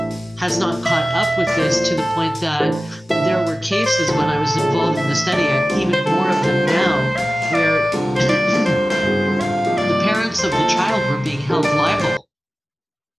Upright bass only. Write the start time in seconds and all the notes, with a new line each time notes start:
Already playing: A1
0.85 E1
1.97 A1
3.09 A1
4.20 A1
5.32 D2
5.70 C2
6.07 D#2
6.31 muted upright bass stroke
6.44 D2
6.81 C2
7.18 A#1
7.55 A1
7.92 C2
8.29 D#2
8.66 F2
8.79 D2
8.91 C2
9.03 G2
9.40 A2
9.77 G2
10.15 F2
10.52 D2
10.89 C2
11.25 A#1
11.63 A1
11.99 G1